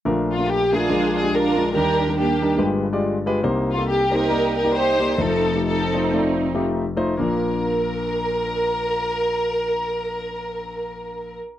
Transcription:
0.05 grand piano A#1 A#2 A3 D4 F4 A#4
0.32 string section F4
0.38 grand piano A3 D4 F4 A#4
0.49 string section G4
0.72 grand piano A3 D4 F4 A#4, string section D4 F4 G#4
0.89 grand piano A#1 A#2 G#3 D4 F4 A#4
1.16 string section G#4
1.22 grand piano G#3 D4 F4 G4
1.33 string section D4 F4 A#4
1.56 grand piano G#3 D4 F4 A#4
1.74 grand piano D#2 D#3 G3 D4 D#4 A#4, string section D4 G4 A#4
2.08 grand piano G3 D4 D#4 A#4
2.18 string section A#3 D4 G4
2.42 grand piano G3 D4 D#4 A#4
2.58 grand piano G1 G2 G#3 F4 G4 B4
2.93 grand piano G#3 F4 G4 D5
3.26 grand piano G#3 F4 G4 B4
3.43 grand piano C2 C3 A#3 D#4 G4 C5
3.71 string section F4
3.77 grand piano A#3 D#4 G4 A4
3.89 string section G4
4.11 grand piano A#3 D#4 G4 C5, string section D#4 G4 A#4
4.29 grand piano A#3 D#4 G4 D5
4.56 string section A#4
4.64 grand piano A#3 D#4 G4 D5
4.74 string section D#4 G4 C5
4.99 grand piano A#3 D#4 G4 D5
5.18 grand piano F1 F2 A3 D#4 F4 C5, string section C4 D#4 A4
5.55 grand piano A3 D#4 F4 G4
5.67 string section C4 D#4 A4
5.94 grand piano A3 D#4 F4 C5
6.14 grand piano A3 D#4 F4 D5
6.55 grand piano A3 D#4 F4 G4
6.97 grand piano A3 D#4 F4 C5
7.17 grand piano A#1 A#3 D4 F4, string section A#4
7.21 grand piano A#4

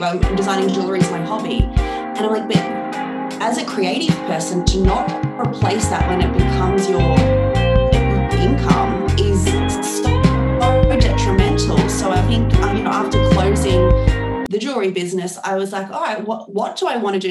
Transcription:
0.22 clean electric guitar C3 D#3 A#3 C4 G4, kick, closed hi-hat
0.62 closed hi-hat
0.99 clean electric guitar D#3 A#3 C4 G4, snare, closed hi-hat
1.39 closed hi-hat
1.60 kick
1.75 clean electric guitar D#3 A#3 C4 G4, kick, closed hi-hat
2.15 closed hi-hat
2.52 clean electric guitar D#3 A#3 C4 G4, snare, closed hi-hat
2.92 clean electric guitar F2 C3 D#3 G#3 C4 G#4, closed hi-hat
3.31 closed hi-hat
3.70 closed hi-hat
4.07 clean electric guitar D#3 G#3 C4 G#4, snare, closed hi-hat
4.47 closed hi-hat
4.68 kick
4.85 clean electric guitar D#3 G#3 C4 G#4, kick, snare
5.07 snare
5.23 high tom
5.45 high tom
5.61 clean electric guitar D#3 G#3 C4 G#4, mid tom
5.83 mid tom
6.00 clean electric guitar C3 D#3 A#3 C4 G4, floor tom
6.21 floor tom
6.38 fingered electric bass C2, clean electric guitar C3 D#3 A#3 C4 G4, electric slide guitar G4, kick, closed hi-hat
6.76 clean electric guitar A#3 C4 G4, closed hi-hat
6.99 fingered electric bass C2, electric slide guitar C5
7.15 fingered electric bass G1, clean electric guitar C3 D#3 A#3 C4 G4, snare, closed hi-hat
7.53 fingered electric bass A#1, clean electric guitar A#3 C4 G4, electric slide guitar C5, closed hi-hat
7.76 kick
7.92 fingered electric bass C2, clean electric guitar D#3 A#3 C4 G4, electric slide guitar A#4, kick, closed hi-hat
8.29 fingered electric bass A#1, clean electric guitar A#3 C4 G4, electric slide guitar G4, closed hi-hat
8.68 clean electric guitar C3 D#3 A#3 C4 G4, snare, closed hi-hat
9.06 fingered electric bass F1, clean electric guitar D#3 G#3 D#4, closed hi-hat
9.44 clean electric guitar F2 C3 D#3 G#3 D#4, electric slide guitar G#4, closed hi-hat
9.83 clean electric guitar D#3 G#3 D#4, closed hi-hat
10.06 fingered electric bass F1, electric slide guitar C5
10.21 fingered electric bass C2, clean electric guitar F2 C3 D#3 G#3 D#4, snare, closed hi-hat
10.60 fingered electric bass G1, clean electric guitar D#3 G#3 D#4, electric slide guitar C5, closed hi-hat
10.83 kick
10.98 fingered electric bass G#1, clean electric guitar C3 D#3 G#3 D#4, electric slide guitar A#4, kick, closed hi-hat
11.37 fingered electric bass A#1, clean electric guitar D#3 G#3 D#4, electric slide guitar G#4, kick, closed hi-hat
11.76 clean electric guitar F2 C3 D#3 G#3 D#4, snare, closed hi-hat
12.14 fingered electric bass G#1, clean electric guitar G3 C4 D#4, closed hi-hat
12.53 clean electric guitar G#2 D#3 G3 C4 D#4, electric slide guitar G4, kick, closed hi-hat
12.92 clean electric guitar G3 C4 D#4, closed hi-hat
13.13 fingered electric bass G#1, electric slide guitar C5
13.30 fingered electric bass D#2, clean electric guitar G#2 D#3 G3 C4 D#4, snare, closed hi-hat
13.68 fingered electric bass G#1, clean electric guitar G3 C4 D#4, electric slide guitar C5, closed hi-hat
13.91 kick
14.07 clean electric guitar D#3 G3 C4 D#4, electric slide guitar A#4, kick, closed hi-hat

